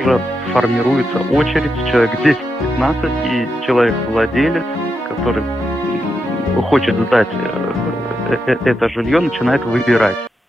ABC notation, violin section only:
X:1
M:3/4
L:1/8
Q:1/4=140
K:F#
V:1 name="Violin section"
C2 F2 E2 | D D D2 F C | D2 D2 D2 | C C C2 E D |
C2 E2 D C- | C C A,2 D C | =D4- D z | [K:Ebm] B3 =d3 |]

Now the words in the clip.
же формируется очередь, человек 10-15, и человек-владелец который хочет сдать э, э, э, это жилье, начинает выбирать.